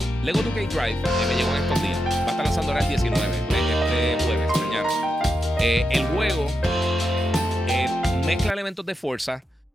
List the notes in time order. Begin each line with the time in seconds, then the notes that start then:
Already playing: A#1 C5
0.00 G3 A#3 D4 G4
0.34 G1 A#2 D3 F3 C4 D4, snare, closed hi-hat
0.39 A#4
0.70 F1 F3 C4 D4 A#4, closed hi-hat
0.88 F3 C4 D4 A#4
1.04 F1 F3 A3 C4 F4 A4 C5 F5, kick, crash, tambourine
1.08 A4
1.23 closed hi-hat, tambourine
1.38 F3 C4 A4 C5 F5, closed hi-hat, tambourine
1.43 F4 A4
1.58 tambourine
1.71 F3 A4 C5 A5
1.75 C4 F4 A4 F5, snare, closed hi-hat, tambourine
1.94 C4 F4 A4, closed hi-hat
2.06 G5
2.11 F3 C4 F4 A4, closed hi-hat, tambourine
2.28 F4 A4, closed hi-hat
2.32 C4
2.45 F1 A4 C5 F5, kick, closed hi-hat, tambourine
2.62 F4 A4, closed hi-hat, tambourine
2.67 C4
2.72 G5
2.78 F1 F3 C4 F5, kick, closed hi-hat
2.82 F4 A4, tambourine
2.98 A#1 F4 A4, kick
3.02 C4
3.12 A4 C5 D#5 F5, snare, closed hi-hat
3.18 F3 C4 F4 A4, tambourine
3.33 closed hi-hat
3.48 D#2 D#3 G3 G4 A#4 D#5, kick, tambourine, crash
3.53 A#3 D#4 G4 A#4
3.68 A#3 D#4 A#4, tambourine
3.82 D#5, tambourine
3.87 D#3 G3 A#3 D#4 A#4
4.02 tambourine
4.19 D#2 G3 A#3 D#4 G4 A#4 D#5, closed hi-hat, tambourine
4.37 tambourine
4.49 C6
4.54 D#3 G3 A#3 D#4 G4 A#4 C5, snare, closed hi-hat, tambourine
4.74 A#3 D#4 A#4
4.84 A#5
4.89 G3, closed hi-hat, tambourine
4.93 A#3 D#4 A#4
5.03 G5
5.08 A#3 D#4 A#4
5.21 G4 A#4 D#5 F5, kick, closed hi-hat, tambourine
5.25 D#2
5.41 A#4, closed hi-hat, tambourine
5.45 A#3 D#4
5.57 D#2 D#5, kick, closed hi-hat, tambourine
5.62 G3 A#3 D#4 A#4
5.77 C2 A#3 D#4 A#4, kick
5.93 D#3 G3 A#3 D#4 G4 A#4 F5, snare, closed hi-hat, tambourine
5.97 G4
6.30 G3 A#3 D#4 A#4, closed hi-hat, tambourine
6.46 closed hi-hat, tambourine
6.63 F2 C3 F3 A3 C4 F4 A4 C5 F5, kick, tambourine, crash
6.82 closed hi-hat, tambourine
6.98 F3 C4 F4 A4 C5 F5, closed hi-hat, tambourine
7.17 tambourine
7.34 F3 C4 F4 A4 C5 G5 A5, snare, closed hi-hat, tambourine
7.51 F4 A4, closed hi-hat
7.57 C4
7.69 F3 G5, closed hi-hat, tambourine
7.73 C4 F4 A4
7.87 F4 A4, closed hi-hat
7.91 C4
8.03 F2 A4 C5 F5, kick, closed hi-hat, tambourine
8.22 C4 F4 A4, closed hi-hat, tambourine
8.39 F2 F3 C4 F4, kick, closed hi-hat, tambourine
8.43 A4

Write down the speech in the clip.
Lego 2K Drive eh, me llegó en estos días. Va a estar lanzando ahora el 19, este, este jueves, mañana. el juego eh, mezcla elementos de fuerza.